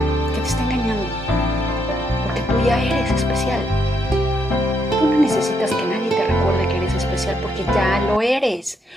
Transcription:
0.00 0.45 D2 medium
0.00 0.45 A2 soft
0.00 0.87 D3 medium
0.00 1.28 F3 medium
0.00 0.28 C4 soft
0.00 1.28 C4 medium
0.00 1.29 D4 medium
0.00 0.67 F4 soft
0.00 1.22 G4 medium
0.00 0.45 A4 medium
0.00 2.46 A4 medium
0.00 2.51 A4 medium
0.00 2.46 D5 medium
0.00 8.16 G5 medium
0.00 2.46 A5 medium
0.09 0.48 C5 medium
0.28 1.27 C4 soft
0.48 1.25 A1 medium
0.48 1.68 C5 soft
0.69 1.07 F4 soft
0.89 2.58 D3 medium
1.09 1.47 F4 soft
1.28 2.05 A1 medium
1.28 2.43 F3 medium
1.28 1.88 C4 soft
1.28 2.43 C4 medium
1.28 2.44 D4 medium
1.28 1.68 E4 medium
1.48 2.28 F4 soft
1.68 1.88 E4 soft
1.68 2.08 C5 soft
1.68 1.88 C5 medium
1.88 2.90 C4 soft
1.88 2.27 F4 soft
1.88 2.27 D5 medium
2.09 2.47 B1 medium
2.09 3.30 C5 soft
2.29 2.48 E4 soft
2.29 2.57 F4 soft
2.29 2.48 C5 soft
2.49 3.06 C2 medium
2.49 3.66 G2 medium
2.49 4.09 C3 medium
2.49 3.06 G3 medium
2.49 3.06 C4 medium
2.49 8.16 C4 soft
2.49 3.07 E4 medium
2.49 5.28 G4 medium
2.49 3.07 C5 medium
2.49 5.27 E5 medium
2.69 3.09 E4 soft
2.90 3.49 C4 soft
2.90 3.66 E4 medium
3.09 3.66 C2 medium
3.09 4.43 G3 soft
3.09 4.43 C4 soft
3.09 4.43 E4 medium
3.09 3.89 E4 soft
3.09 4.43 C5 medium
3.30 3.69 C5 medium
3.50 4.49 C4 soft
3.70 4.07 G1 medium
3.70 4.89 C5 soft
3.90 4.29 E4 soft
4.10 5.30 C2 medium
4.10 5.38 C3 medium
4.10 4.91 G4 medium
4.30 4.69 E4 soft
4.50 5.30 G3 medium
4.50 5.09 C4 soft
4.50 5.29 C4 medium
4.50 5.30 E4 medium
4.50 5.31 C5 medium
4.70 5.38 E4 soft
4.90 5.71 A4 medium
4.90 6.49 C5 medium
5.09 6.09 C4 soft
5.29 6.25 F1 medium
5.29 6.45 C3 soft
5.29 5.68 F3 medium
5.29 6.24 A3 medium
5.29 6.24 C4 medium
5.29 6.24 F4 medium
5.29 8.16 A4 medium
5.29 6.24 A4 medium
5.29 8.16 F5 medium
5.49 5.88 F4 soft
5.69 7.27 F3 medium
5.69 6.08 B4 medium
5.89 6.28 F4 soft
6.10 6.68 C4 soft
6.10 6.86 A4 medium
6.29 6.85 F1 medium
6.29 7.61 A3 medium
6.29 7.61 C4 medium
6.29 7.07 F4 soft
6.29 7.62 F4 medium
6.29 7.62 B4 medium
6.50 6.87 A4 medium
6.69 7.68 C4 soft
6.88 7.64 C2 medium
6.88 8.06 A4 medium
7.08 7.47 F4 soft
7.28 8.16 F3 medium
7.48 7.86 F4 soft
7.67 8.16 C2 medium
7.67 8.16 A3 medium
7.67 8.16 C4 medium
7.67 8.16 C4 soft
7.67 8.16 F4 medium
7.67 8.16 B4 medium
7.88 8.16 F4 soft
8.07 8.16 A4 medium

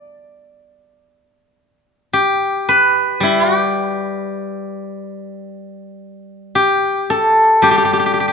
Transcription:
0.00 0.77 D5 medium
0.00 0.11 E5 medium
2.13 3.23 G4 medium
2.69 4.73 B4 medium
3.20 6.54 G3 soft
3.20 3.56 E4 medium
3.56 5.59 G4 medium
6.55 7.63 G4 medium
7.10 8.33 A4 medium
7.62 8.33 G3 soft
7.62 7.71 G4 medium
7.71 7.77 G4 soft
7.78 7.84 G4 soft
7.85 7.93 G4 soft
7.93 7.99 G4 soft
7.99 8.06 G4 soft
8.06 8.13 G4 soft
8.14 8.20 G4 soft
8.20 8.28 G4 soft
8.28 8.33 G4 soft

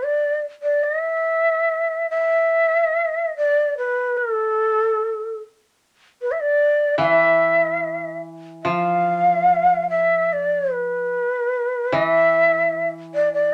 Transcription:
0.03 0.39 D5 medium
0.63 0.85 D5 medium
0.84 2.09 E5 medium
2.11 3.32 E5 medium
3.37 3.74 D5 medium
3.78 4.19 B4 medium
4.17 5.38 A4 medium
6.22 6.33 B4 medium
6.32 6.42 E5 medium
6.41 6.99 D5 medium
6.98 9.50 E3 medium
6.98 7.05 F5 medium
7.04 8.19 E5 medium
8.64 11.14 F3 soft
8.64 9.88 F5 medium
9.90 10.34 E5 medium
10.33 10.73 D5 medium
10.72 11.95 B4 medium
11.92 13.53 E3 soft
11.92 12.87 E5 medium
13.15 13.32 D5 medium
13.34 13.53 D5 medium

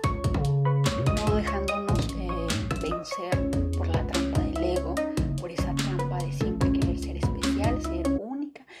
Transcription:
0.04 0.23 C#2 loud
0.04 0.43 C#5 medium
0.04 0.43 C#6 loud
0.04 kick loud
0.04 closed hi-hat medium
0.24 0.34 C#2 loud
0.24 kick medium
0.24 closed hi-hat medium
0.34 0.87 C#3 loud
0.34 kick medium
0.45 closed hi-hat medium
0.65 0.85 B4 medium
0.65 0.84 B5 medium
0.85 0.98 B1 loud
0.85 1.05 C#5 medium
0.85 1.05 C#6 medium
0.85 snare loud
0.85 clap medium
0.85 closed hi-hat medium
0.96 1.06 C#3 loud
1.06 1.26 C#2 loud
1.06 1.26 D#5 medium
1.06 1.26 D#6 medium
1.06 kick loud
1.06 closed hi-hat medium
1.17 snare medium
1.27 1.66 C#2 loud
1.27 1.46 E5 medium
1.27 1.46 E6 medium
1.27 kick medium
1.27 closed hi-hat medium
1.47 1.67 C#5 medium
1.47 1.66 C#6 medium
1.47 closed hi-hat medium
1.68 2.07 D#5 medium
1.68 2.07 D#6 loud
1.68 closed hi-hat medium
1.89 1.98 A2 loud
1.89 kick medium
1.89 closed hi-hat soft
1.95 2.52 A1 loud
1.95 kick medium
1.95 closed hi-hat medium
2.02 closed hi-hat medium
2.09 closed hi-hat medium
2.29 2.49 C#5 medium
2.29 2.48 C#6 medium
2.50 2.62 A2 loud
2.50 snare loud
2.50 clap medium
2.50 closed hi-hat medium
2.60 2.70 A1 loud
2.71 2.91 A1 loud
2.71 2.90 E5 medium
2.71 2.90 E6 medium
2.71 kick loud
2.71 cross-stick medium
2.71 closed hi-hat medium
2.76 closed hi-hat medium
2.81 closed hi-hat medium
2.86 closed hi-hat soft
2.91 3.11 D#5 medium
2.91 3.10 D#6 medium
3.11 3.31 C#5 medium
3.11 3.30 C#6 medium
3.32 3.52 C#2 loud
3.32 3.71 C#4 medium
3.32 3.71 C#5 loud
3.32 kick loud
3.32 closed hi-hat medium
3.53 3.92 E2 loud
3.53 kick medium
3.53 closed hi-hat medium
3.73 closed hi-hat medium
3.94 4.33 C#2 loud
3.94 4.13 B3 medium
3.94 4.13 B4 medium
3.94 kick loud
4.14 4.34 C#4 medium
4.14 4.33 C#5 medium
4.14 snare loud
4.14 clap medium
4.14 closed hi-hat loud
4.35 4.94 C#2 loud
4.35 4.55 D#4 medium
4.35 4.54 D#5 medium
4.35 kick medium
4.35 closed hi-hat medium
4.56 4.75 E4 medium
4.56 4.75 E5 medium
4.56 closed hi-hat medium
4.76 4.95 C#4 medium
4.76 4.95 C#5 medium
4.76 closed hi-hat medium
4.97 5.36 D#4 medium
4.97 5.35 D#5 loud
4.97 closed hi-hat medium
5.17 5.37 F#1 loud
5.17 kick loud
5.17 closed hi-hat medium
5.38 closed hi-hat medium
5.58 6.37 F#1 loud
5.58 5.78 C#4 medium
5.58 5.77 C#5 medium
5.58 kick loud
5.79 snare loud
5.79 clap medium
5.79 closed hi-hat medium
5.99 6.38 B3 medium
5.99 6.38 B4 medium
5.99 closed hi-hat medium
6.20 closed hi-hat medium
6.41 6.60 A1 loud
6.41 6.60 A3 medium
6.41 6.60 A4 medium
6.41 kick medium
6.61 6.81 C#2 loud
6.61 7.01 C#4 medium
6.61 7.00 C#5 loud
6.61 kick loud
6.61 closed hi-hat medium
6.82 7.21 C#2 loud
6.82 kick medium
6.82 closed hi-hat medium
7.02 closed hi-hat medium
7.23 7.55 C#2 loud
7.23 7.42 B3 medium
7.23 7.42 B4 medium
7.23 kick loud
7.43 7.63 C#4 medium
7.43 7.62 C#5 medium
7.43 snare loud
7.43 clap medium
7.43 closed hi-hat loud
7.54 7.63 E2 loud
7.64 8.19 C#2 loud
7.64 7.84 D#4 medium
7.64 7.83 D#5 medium
7.64 kick medium
7.64 closed hi-hat medium
7.84 8.04 E4 medium
7.84 8.03 E5 medium
7.84 closed hi-hat medium
8.05 8.19 C#4 medium
8.05 8.19 C#5 medium
8.05 closed hi-hat medium

